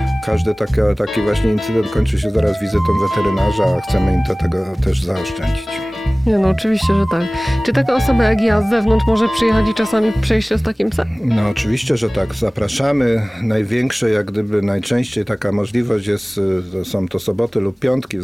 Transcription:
Already playing: C2 G5
0.32 E2
0.70 C2
1.07 E4 A#4 D5
1.21 muted fingered electric bass stroke
1.33 G1 E4 A#4 E5
1.58 E4 A#4 E5
1.83 E4 A#4 D5
1.97 C2
2.23 D#5
2.36 D#2 E5
2.74 E2 C6
3.11 E4 A#4 E5
3.25 muted fingered electric bass stroke
3.37 C2 E4 A#4 D5 A#5
3.64 C3
3.76 G5
3.88 B1 E4 A#4 D5
4.02 C2
4.41 E2
4.78 C2
5.16 E4 A#4 D5
5.29 muted fingered electric bass stroke
5.42 G1 E4 A#4 E5
5.67 E4 A#4 E5
5.92 E4 A#4 D5
6.06 C2
6.31 D#5
6.44 D#2 E5
6.81 E2 C6
7.07 C6
7.20 E4 A#4 E5
7.33 A#5, muted fingered electric bass stroke
7.45 C2 E4 A#4 D5
7.58 A#5
7.73 C3
7.84 G5
7.96 B1 E4 A#4 D5
8.10 C2
8.36 E5
8.50 E2
8.61 G5
8.87 C2 A#5
9.13 C6
9.26 E4 A#4 D5
9.38 muted fingered electric bass stroke
9.51 G1 E4 A#4 E5
9.76 E4 A#4 E5
10.02 E4 A#4 D5
10.16 C2
10.55 D#2
10.92 E2
11.31 E4 A#4 E5
11.44 muted fingered electric bass stroke
11.56 C2 E4 A#4 D5
11.82 C3
12.08 B1 E4 A#4 D5
12.20 C2
12.60 E2
12.98 C2
13.35 E4 A#4 D5
13.49 muted fingered electric bass stroke
13.61 G1 E4 A#4 E5
13.73 E4 A#4 D5
13.87 E4 A#4 E5

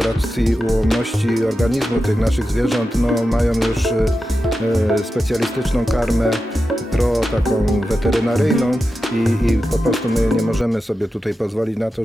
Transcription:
Already playing: A1 D4 E4 F#4 A4 E5
0.01 snare, closed hi-hat
0.16 F#1, kick
0.24 G#3 A#3 C4 D#4 G4 A#4, cross-stick, open hi-hat
0.38 G#1
0.46 G#3 A#3 C4 G4, kick, closed hi-hat
0.61 cross-stick
0.68 D#1 C6, open hi-hat
0.83 G#3 A#3 C4 G4, kick
0.91 snare, closed hi-hat
1.14 G#2 F5, open hi-hat
1.28 G#3 A#3 C4 G4, cross-stick
1.36 closed hi-hat
1.51 closed hi-hat
1.59 G#3 A#3 C4 G4, kick, open hi-hat
1.74 closed hi-hat
1.82 snare, closed hi-hat
1.96 D#1 G#3 A#3 C4 G4
2.04 G#2, cross-stick, open hi-hat
2.19 G#1
2.27 C2 B3 C4 D4 E4 B4, kick, closed hi-hat
2.41 cross-stick, open hi-hat
2.49 G1, open hi-hat
2.64 C4 D4 E4 B4
2.72 snare, closed hi-hat
2.94 G1, open hi-hat
2.99 E5
3.09 C4 D4 E4 B4, cross-stick
3.17 closed hi-hat
3.32 G1, closed hi-hat
3.40 kick, open hi-hat
3.54 closed hi-hat
3.62 snare, closed hi-hat
3.77 E2, kick
3.85 A3 C4 E4 F4 G4 A4 E5, cross-stick, open hi-hat
3.99 F1
4.07 F4 G4 A4 E5, kick, closed hi-hat
4.22 cross-stick
4.30 C2, open hi-hat
4.44 F4 G4 A4 E5, kick
4.52 snare, closed hi-hat
4.75 F2, open hi-hat
4.89 F4 G4 A4 E5, cross-stick
4.97 closed hi-hat
5.12 closed hi-hat
5.20 kick, open hi-hat
5.34 closed hi-hat
5.42 snare, closed hi-hat
5.65 F1, cross-stick, open hi-hat
5.88 D1 A3 C#4 D4 E4 F#4 C#5, kick, closed hi-hat
6.00 B4, cross-stick, open hi-hat
6.10 A1, open hi-hat
6.25 D4 E4 F#4 C#5
6.33 snare, closed hi-hat
6.55 D2, open hi-hat
6.70 D4 E4 F#4 C#5, cross-stick
6.78 closed hi-hat
6.92 A1, closed hi-hat
7.00 kick, open hi-hat
7.15 closed hi-hat
7.23 snare, closed hi-hat
7.38 F#1, kick
7.45 G#3 A#3 C4 D#4 G4, cross-stick, open hi-hat
7.60 G#1
7.68 G#3 A#3 C4 G4, kick, closed hi-hat
7.83 cross-stick
7.91 D#1, open hi-hat
8.05 G#3 A#3 C4 G4, kick
8.13 snare, closed hi-hat
8.18 C6
8.36 G#2 F5, open hi-hat
8.50 G#3 A#3 C4 G4, cross-stick, open hi-hat
8.58 closed hi-hat
8.73 closed hi-hat
8.81 kick, open hi-hat
8.96 closed hi-hat
9.03 snare, closed hi-hat
9.26 G#2, cross-stick, open hi-hat
9.41 G#1
9.49 C2 B3 C4 D4 E4 G4 B4, kick, closed hi-hat, cabasa
9.63 cross-stick, open hi-hat, high conga, cabasa
9.71 G1, open hi-hat, cabasa
9.86 C4 D4 E4 B4, cabasa
9.94 E5, snare, closed hi-hat, cabasa
10.08 cabasa
10.16 G1, open hi-hat, cabasa
10.31 C4 D4 E4 B4, cross-stick, high conga, cabasa
10.39 closed hi-hat, cabasa
10.53 G1, closed hi-hat, cabasa

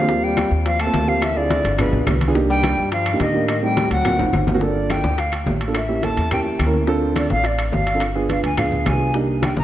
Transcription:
Already playing: D#2 F3 F5
0.01 C4 D4 F4 G#4
0.08 A#3 C4 F4 G4, high bongo, high conga
0.23 G3 G5, high conga
0.37 high bongo, high conga, high timbale, claves
0.51 D#2, high conga
0.65 F3 F5, high bongo, high conga, high timbale
0.79 A3 A5, high conga, high timbale, claves
0.87 A#3 C4 F4 A4
0.94 D2, high bongo, low bongo, high conga, high timbale, low timbale
1.07 F3 A#3 C4 F4 G4 F5, high conga
1.22 E3 E5, high bongo, high conga, high timbale, claves
1.36 D3 C4 E4 F4 G#4 D5, high bongo, high conga
1.50 high bongo, high conga, high timbale
1.64 G1, high conga, high timbale
1.78 B2 B3 D4 F4 G#4 B4, high bongo, high conga, low conga, high timbale, claves
1.92 B1, high bongo, high conga, low conga
2.07 C2, high bongo, low bongo, high conga, high timbale, low timbale, claves
2.21 high bongo, high conga, high timbale
2.28 B3 D4 F4 G#4
2.35 A#3 D4 D#4 G4, high bongo, high conga
2.50 G3 G5, high conga
2.63 high bongo, high conga, high timbale, claves
2.78 G2, high conga
2.92 F3 F5, high bongo, high conga, high timbale
3.06 high conga, high timbale, claves
3.13 A#3 D4 D#4 G4
3.20 A2 D#3 D#5, high bongo, low bongo, high conga, high timbale
3.34 A#3 D4 D#4 G4, high conga
3.48 D#3 D#5, high bongo, high conga, high timbale, claves
3.62 G3 A3 C4 D#4 G4 G5, high bongo, high conga
3.77 high bongo, high conga, high timbale
3.91 D2 F#3 F#5, high conga, high timbale
4.05 A#3 C4 F4 F#4, high bongo, high conga, low conga, high timbale, claves
4.19 G#1, high bongo, high conga, low conga, high timbale
4.33 G1, high bongo, high conga, high timbale, claves
4.47 low bongo, high conga, low timbale
4.54 A#3 C4 F4 F#4
4.61 A#3 D4 F4 A4 D5, high bongo, high conga
4.76 high bongo, high conga
4.90 G5, high bongo, high conga, high timbale, claves
5.04 D2, high conga
5.18 F5, high bongo, high conga, high timbale
5.32 high bongo, high conga, high timbale, claves
5.46 A1, high bongo, low bongo, high conga, low timbale
5.60 high bongo, high conga, high timbale
5.67 A#3 D4 F4 A4
5.75 E5, high bongo, high conga, high timbale, claves
5.88 A#3 C#4 E4 G4, high bongo, high conga
6.02 A#3 C#4 E4 A4 A5, high bongo, high conga, high timbale
6.17 E2, high timbale
6.31 A#3 C#4 E4 G4 G5, high bongo, high conga, low conga, high timbale, claves
6.46 high bongo, high conga
6.59 D2, high bongo, low bongo, high conga, high timbale, claves
6.66 A#3 C#4 E4 A#4
6.73 high bongo, high conga
6.87 C4 D4 F4 A4, high bongo, high conga
7.01 high bongo, high conga
7.16 D5, high bongo, high conga, high timbale, claves
7.30 A1 F5, high conga
7.44 D5, high bongo, high conga, high timbale
7.58 high bongo, high conga, high timbale, claves
7.72 G1 F5, high bongo, low bongo, high conga, low timbale
7.86 high bongo, high conga, high timbale
7.94 C4 D4 F4 A4
8.00 high bongo, high conga, high timbale, claves
8.15 B3 D4 F4 G#4, high bongo, high conga
8.29 B3 D4 F4 B4 F5, high bongo, high conga, high timbale
8.44 D2 G#5, high timbale
8.57 B3 D4 F4 G#4 F5, high bongo, high conga, low conga, high timbale, claves
8.72 high bongo, high conga, low conga
8.86 C2 G#5, high bongo, low bongo, high conga, high timbale, low timbale, claves
8.93 B3 D4 F4 G#4
9.00 high bongo
9.14 A#3 D4 D#4 G4, high bongo, high conga
9.29 high bongo, high conga
9.42 G5, high bongo, high conga, high timbale, claves
9.57 C2 A#5, high conga

